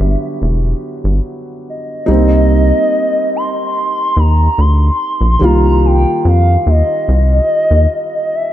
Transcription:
Already playing: D3 F#3 G3 B3 E5
0.00 G1
0.42 E1
1.04 G1
1.70 D#5
2.06 C2 G3 A#3 D#4
2.11 C4
3.36 C6
4.17 D#2 A#5
4.58 D2 C6
5.21 A#1
5.39 C2 D#3 G3 A#3
5.44 F4 A#5
5.86 G5
6.25 F2 F5
6.67 D#2 D#5
7.08 C2
7.71 D#2
8.35 E5

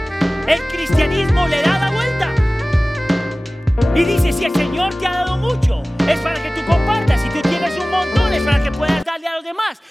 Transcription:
Already playing: F2 A#3 D4 D#4 G4
0.06 G4, closed hi-hat
0.21 E1, snare, closed hi-hat
0.43 A#4, closed hi-hat
0.57 C5, closed hi-hat
0.79 closed hi-hat
0.89 F1 F3 C4, closed hi-hat
0.93 D#4 G4 A4, kick
1.15 G4, closed hi-hat
1.29 A#4, kick, closed hi-hat
1.51 closed hi-hat
1.64 C2, snare, closed hi-hat
1.88 C5, closed hi-hat
2.01 closed hi-hat
2.23 A#4, closed hi-hat
2.37 A1 A4, kick, closed hi-hat
2.59 D5, closed hi-hat
2.73 kick, closed hi-hat
2.95 C5, closed hi-hat
3.09 A1, snare, closed hi-hat
3.31 closed hi-hat
3.46 closed hi-hat
3.67 kick, closed hi-hat
3.78 A#3 C4, closed hi-hat
3.82 A#1 D4 E4, kick
3.92 F4
4.05 closed hi-hat
4.18 kick, closed hi-hat
4.41 muted upright bass stroke, closed hi-hat
4.54 A1, snare, closed hi-hat
4.77 closed hi-hat
4.91 closed hi-hat
5.13 closed hi-hat
5.27 C2, closed hi-hat
5.49 closed hi-hat
5.63 A#1, kick, closed hi-hat
5.85 closed hi-hat
5.99 G#1 A#4, snare, closed hi-hat
6.22 closed hi-hat
6.36 A4, closed hi-hat
6.58 closed hi-hat
6.67 G3 C4
6.72 A1 D#4 G4, kick, closed hi-hat
6.95 closed hi-hat
7.07 A#4, kick, closed hi-hat
7.30 muted upright bass stroke, closed hi-hat
7.43 D#2 C5, snare, closed hi-hat
7.66 D#5, closed hi-hat
7.80 D5, closed hi-hat
8.02 closed hi-hat
8.12 A3 C4, closed hi-hat
8.16 D2 D4 F#4, kick
8.38 closed hi-hat
8.52 C2, kick, closed hi-hat
8.74 closed hi-hat
8.88 F#1, snare, closed hi-hat

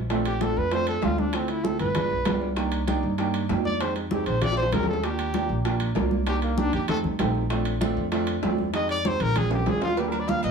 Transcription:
Already playing: A#1
0.10 A3 C4 D4 F4, high bongo, high conga, high timbale
0.25 G4, high conga, high timbale
0.41 A3 C4 D4 F4 A4, high bongo, high conga, high timbale, low timbale
0.56 F2 B4, high conga
0.71 A3 C4 D4 F4 C5, high bongo, high conga, high timbale
0.87 A4, high conga, high timbale
1.02 D2 A3 C4 D4 F4, high bongo, low bongo, high conga, low timbale
1.18 D4, high conga
1.33 A3 C4 E4 F4, high bongo, high conga, high timbale
1.48 E4, high bongo, high conga, high timbale
1.64 A3 C4 E4 F4 A4, high bongo, high conga, low timbale
1.79 G1 B4, high conga, high timbale
1.95 G#3 B3 D4 F4, high bongo, high conga, low conga, high timbale
2.10 B1, high bongo, high conga
2.25 C2 G#3 B3 D4 F4 G5, high bongo, low bongo, high conga, high timbale, low timbale
2.41 D5, high bongo
2.56 A#3 D4 D#4 G4, high bongo, high conga, high timbale
2.72 high conga, high timbale
2.87 A#3 D4 D#4 G4, high bongo, high conga, high timbale, low timbale
3.03 G2, high conga
3.18 A#3 D4 D#4 G4, high bongo, high conga, high timbale
3.34 high conga, high timbale
3.49 F2 A#3 D4 D#4 G4, high bongo, low bongo, high conga, low timbale
3.65 D5, high conga
3.80 G#3 C4 D#4 G4 C5, high bongo, high conga, high timbale
3.96 D#4, high bongo, high conga, high timbale
4.11 G#3 C4 D#4 G4 G#4, high bongo, high conga, low timbale
4.26 A#1 C5, high conga, high timbale
4.42 C4 D4 F4 G#4 D5, high bongo, high conga, low conga, high timbale
4.52 high bongo
4.57 C5, high conga
4.63 high bongo
4.72 D#2 C4 D4 F4 G#4 A#4, low bongo, high conga, high timbale, low timbale
4.83 low bongo
4.88 A4, high conga
4.93 low bongo
5.04 A#3 D4 F4 G4, high bongo, high conga, high timbale
5.19 high conga, high timbale
5.34 A#3 D4 F4 G4, high bongo, high conga, high timbale, low timbale
5.49 A#1, high conga
5.65 A#3 D4 F4 G4, high bongo, high conga, high timbale
5.80 high conga, high timbale
5.95 C2 A#3 D4 F4 A#4, high bongo, low bongo, high conga, low timbale
6.11 high conga
6.26 A#3 D4 D#4 G4, high bongo, high conga, high timbale
6.42 A#3, high bongo, high conga, high timbale
6.57 A#3 D4 D#4 G4, high bongo, high conga, low timbale
6.73 F2 G4, high conga, high timbale
6.88 A3 C4 D#4 G4 A4, high bongo, high conga, low conga, high timbale
7.04 C2, high bongo, high conga, low conga
7.19 A#1 A3 C4 D#4 G4, high bongo, low bongo, high conga, high timbale, low timbale
7.35 high bongo
7.50 A3 C4 D4 F4, high bongo, high conga, high timbale
7.65 high conga, high timbale
7.81 A3 C4 D4 F4, high bongo, high conga, high timbale, low timbale
7.97 F2, high conga
8.12 A3 C4 D4 F4, high bongo, high conga, high timbale
8.27 high conga, high timbale
8.42 F2 A3 C4 D4 F4, high bongo, low bongo, high conga, low timbale
8.58 high conga
8.73 G#3 C4 D#4 G4 D#5, high bongo, high timbale
8.89 D5, high bongo, high conga, high timbale
9.04 G#3 C4 D#4 G4 C5, high bongo, high conga, low timbale
9.20 A#1 A#4, high conga, high timbale
9.35 G#3 C4 D4 F4 G#4, high bongo, high conga, low conga, high timbale
9.51 G4, low bongo, high conga, high timbale
9.66 D#2 G#3 C4 D4 F4 G#4, low bongo, high conga, low timbale
9.81 F4, low bongo, low timbale
9.97 G3 A#3 D4 F4 G4, cowbell, high conga, low agogo
10.09 A#4, low agogo
10.13 high conga
10.20 D5
10.27 G3 A#3 D4 F4 F5, cowbell, high conga, low timbale
10.43 A#1 D#5, cowbell, high conga, low agogo

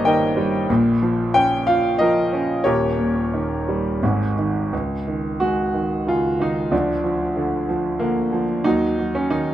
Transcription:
Already playing: G1 G2 D#3 G3 A#3 G4 A#4 C5 C#5 D#5
0.05 D#3 A#4 D#5 G5
0.37 G3
0.70 A#1 A#2
1.02 F3
1.34 C#4 G5
1.67 F4 F5
1.99 F3 A#4 D#5
2.33 C#4
2.64 D#1 D#2 G4 A#4 C#5
2.99 A#2
3.34 D#3
3.69 G3
4.03 G#1 G#2
4.38 D#3
4.73 C#2
5.08 D#3
5.40 G#3 F#4
5.74 D#3
6.07 C#3 F4
6.40 D#3 D#4
6.72 D2 F3 D4
7.04 F3
7.37 D3
7.69 F3
7.99 D3 A#3
8.33 F3
8.64 D#2 F#3 D#4
8.99 F#3
9.15 C#4
9.30 D#3 D#4

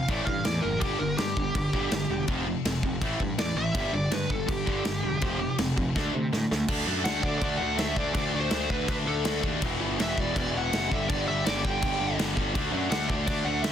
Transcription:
0.08 A1 A2 E3 A3 D5, kick, crash
0.25 G2 A2 E3 F5, kick
0.45 E2 A2 E3 D5, snare, crash
0.61 F#1 A2 E3 A#4
0.80 G1 G2 D3 G3 G4, kick, crash
0.99 G1 G2 D3 A#4
1.17 G2 D3 G4, snare, crash
1.37 G1 G2 D3, kick
1.55 G1 G2 D3, kick, crash
1.73 G1 G2 D3 G3, kick
1.91 G1 G2 D3, snare, crash
2.10 E1 G2 D3
2.28 F1 F2 C3 F3, kick, crash
2.46 F2 C3
2.65 F1 F2 C3, snare, crash
2.83 F1 F2 C3, kick
3.02 A1 A2 E3 A3, kick, crash
3.20 G2 A2 E3, kick
3.38 E2 A2 E3 D5, snare, crash
3.55 A1 A2 E3 E5
3.75 G1 G2 D3 G3, kick, crash
3.93 G1 G2 D3 D5
4.11 G2 D3 B4, snare, crash
4.30 G1 G2 D3 A4, kick
4.47 G1 G2 D3 G4, kick, crash
4.66 G1 G2 D3 G3, kick
4.84 G1 G2 D3, snare, crash
5.03 E1 G2 D3
5.22 F1 F2 C3 F3, kick, crash
5.40 F2 C3
5.58 F1 F2 C3, snare, crash
5.76 F1 F2 C3, kick
5.96 D2 D3 A3 D4, kick, snare
6.14 C3 D3 A3
6.33 A2 D3 A3, snare
6.51 D2 D3 A3, snare
6.68 D2 D3 A3 D4, kick, crash
6.87 F#2 D3 A3 D4
7.05 D2 D3 A3 D4 F#5, snare, crash
7.22 D2 D3 A3 D4 D5, kick
7.38 D2 D5, kick, crash
7.43 D3 A3 D4
7.58 D2 D3 F#5
7.62 A3 D4
7.78 D2 D3 A3 D4 E5, snare, crash
7.96 D2 D3 A3 D4 D5, kick
8.14 D2 D3 A3 D4 D5, kick, crash
8.34 D2 D3 A3 D4
8.40 C5
8.51 D2 D3 A3 D4, snare, crash
8.70 D2 D3 A3 D4 B4, kick
8.88 D2 D3 A3 D4 B4, kick, crash
9.06 D2 D3 A3 D4 A4
9.25 D2 D3 A3 D4, snare, crash
9.43 D#2 D3 A3 D4, kick
9.62 E1 E2 B2 E3, kick, crash
9.80 G1 E2 B2 E3
9.99 E1 E2 B2 E3 E5, snare, crash
10.16 E1 E2 B2 E3 D5, kick
10.35 E1 E2 B2 E3 D5, kick, crash
10.53 E1 E2 B2 E3 F#5
10.72 F#1 E2 B2 E3, snare, crash
10.90 G1 G2 D3 G3 E5, kick
11.09 G1 G2 D3 G3 D5, kick, crash
11.26 G1 G2 D3 G3 E5
11.45 G1 G2 D3 G3 D5, snare, crash
11.64 G1 G2 D3 G3 G5, kick
11.81 G1 G2 D3 G3, kick, crash
11.99 G1 G2 D3 G3
12.17 G1 G2 D3 G3, snare, crash
12.35 G1 G2 D3 G3, kick
12.54 D2 D3 A3 D4, kick, crash
12.72 F#2 D3 A3 D4
12.90 D2 D3 A3 D4 F#5, snare, crash
13.08 D2 D3 A3 D4 D5, kick
13.27 D2 D3 A3 D4 D5, kick, crash
13.45 D2 D3 A3 D4 F#5
13.62 D2 D3 A3 D4 E5, snare, crash

